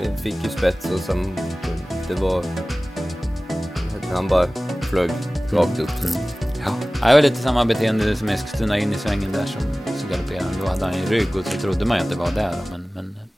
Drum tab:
HH |-xox-xox-xox-xox|-xox-xox-xox-xox|-xox-xox-xox-xox|-xox-xox-xox-xox|
SH |xxxxxxxxxxxxxxxx|xxxxxxxxxxxxxxxx|xxxxxxxxxxxxxxxx|xxxxxxxxxxxxxxxx|
CP |----x-------x---|----x-------x---|----x-------x---|----x-------x---|
SD |----o-------o---|----o-------o---|----o-------o---|----o-------o---|
BD |o---o---o---o---|o---o---o---o---|o---o---o---o---|o---o---o---o---|

HH |-xox-xox-xox-xox|-xox-xox-xox-xox|
SH |xxxxxxxxxxxxxxxx|xxxxxxxxxxxxxxxx|
CP |----x-------x---|----x-------x---|
SD |----o-------o---|----o-------o---|
BD |o---o---o---o---|o---o---o---o---|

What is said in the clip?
fick ju spets och sen det var... Han bara flög rakt mm. upp. Mm. Ja, det var lite samma beteende som Eskilstuna in i svängen där som så galopperade. Då hade han ju rygg och så trodde man ju att det var där då, men, men